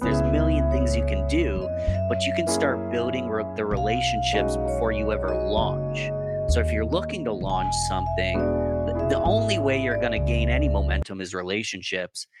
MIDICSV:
0, 0, Header, 1, 4, 480
1, 0, Start_track
1, 0, Tempo, 918836
1, 22, Time_signature, 4, 2, 24, 8
1, 5759, End_track
2, 0, Start_track
2, 0, Title_t, "Vibraphone"
2, 0, Program_c, 0, 11
2, 61, Note_on_c, 0, 76, 85
2, 366, Note_off_c, 0, 76, 0
2, 372, Note_on_c, 0, 73, 69
2, 844, Note_on_c, 0, 75, 65
2, 848, Note_off_c, 0, 73, 0
2, 999, Note_off_c, 0, 75, 0
2, 1014, Note_on_c, 0, 76, 71
2, 1777, Note_off_c, 0, 76, 0
2, 1970, Note_on_c, 0, 77, 86
2, 2284, Note_on_c, 0, 75, 70
2, 2285, Note_off_c, 0, 77, 0
2, 2444, Note_off_c, 0, 75, 0
2, 2444, Note_on_c, 0, 73, 67
2, 2761, Note_on_c, 0, 75, 65
2, 2764, Note_off_c, 0, 73, 0
2, 3695, Note_off_c, 0, 75, 0
2, 3916, Note_on_c, 0, 80, 82
2, 4213, Note_on_c, 0, 76, 67
2, 4219, Note_off_c, 0, 80, 0
2, 4369, Note_off_c, 0, 76, 0
2, 4386, Note_on_c, 0, 74, 72
2, 4694, Note_off_c, 0, 74, 0
2, 4698, Note_on_c, 0, 76, 72
2, 5175, Note_off_c, 0, 76, 0
2, 5179, Note_on_c, 0, 74, 62
2, 5619, Note_off_c, 0, 74, 0
2, 5759, End_track
3, 0, Start_track
3, 0, Title_t, "Grand piano"
3, 0, Program_c, 1, 0
3, 0, Control_c, 1, 64, 127
3, 7, Note_on_c, 1, 59, 50
3, 16, Note_on_c, 1, 61, 44
3, 25, Note_on_c, 1, 64, 47
3, 28, Control_c, 1, 64, 0
3, 34, Note_on_c, 1, 68, 52
3, 113, Control_c, 1, 64, 127
3, 973, Note_off_c, 1, 59, 0
3, 978, Note_off_c, 1, 61, 0
3, 982, Note_off_c, 1, 64, 0
3, 986, Note_off_c, 1, 68, 0
3, 988, Control_c, 1, 64, 0
3, 1088, Control_c, 1, 64, 127
3, 1289, Note_on_c, 1, 58, 44
3, 1290, Note_on_c, 1, 61, 41
3, 1294, Note_on_c, 1, 64, 39
3, 1297, Note_on_c, 1, 68, 51
3, 1941, Note_off_c, 1, 58, 0
3, 1942, Note_off_c, 1, 61, 0
3, 1944, Note_off_c, 1, 64, 0
3, 1945, Note_off_c, 1, 68, 0
3, 1952, Control_c, 1, 64, 0
3, 2032, Control_c, 1, 64, 127
3, 2262, Note_on_c, 1, 56, 42
3, 2265, Note_on_c, 1, 61, 38
3, 2266, Note_on_c, 1, 63, 39
3, 2270, Note_on_c, 1, 66, 44
3, 2726, Note_off_c, 1, 63, 0
3, 2734, Note_off_c, 1, 66, 0
3, 2734, Note_on_c, 1, 63, 36
3, 2742, Note_on_c, 1, 66, 34
3, 2751, Note_on_c, 1, 68, 41
3, 3866, Note_off_c, 1, 63, 0
3, 3870, Note_off_c, 1, 66, 0
3, 3872, Note_off_c, 1, 56, 0
3, 3874, Note_off_c, 1, 61, 0
3, 3875, Note_off_c, 1, 68, 0
3, 3880, Control_c, 1, 64, 0
3, 3965, Control_c, 1, 64, 127
3, 4357, Note_on_c, 1, 56, 41
3, 4359, Note_on_c, 1, 59, 39
3, 4361, Note_on_c, 1, 62, 38
3, 4363, Note_on_c, 1, 66, 46
3, 4675, Note_on_c, 1, 64, 34
3, 4684, Note_on_c, 1, 68, 43
3, 5759, Note_off_c, 1, 56, 0
3, 5759, Note_off_c, 1, 59, 0
3, 5759, Note_off_c, 1, 62, 0
3, 5759, Note_off_c, 1, 64, 0
3, 5759, Note_off_c, 1, 66, 0
3, 5759, Note_off_c, 1, 68, 0
3, 5759, End_track
4, 0, Start_track
4, 0, Title_t, "Upright bass"
4, 0, Program_c, 2, 32
4, 16, Note_on_c, 2, 37, 65
4, 793, Note_off_c, 2, 37, 0
4, 814, Note_on_c, 2, 41, 52
4, 968, Note_off_c, 2, 41, 0
4, 978, Note_on_c, 2, 42, 66
4, 1924, Note_off_c, 2, 42, 0
4, 1939, Note_on_c, 2, 35, 64
4, 2888, Note_off_c, 2, 35, 0
4, 2911, Note_on_c, 2, 30, 65
4, 3372, Note_off_c, 2, 30, 0
4, 3388, Note_on_c, 2, 39, 59
4, 3850, Note_off_c, 2, 39, 0
4, 3869, Note_on_c, 2, 28, 63
4, 4808, Note_off_c, 2, 28, 0
4, 4834, Note_on_c, 2, 32, 72
4, 5289, Note_off_c, 2, 32, 0
4, 5311, Note_on_c, 2, 37, 61
4, 5759, Note_off_c, 2, 37, 0
4, 5759, End_track
0, 0, End_of_file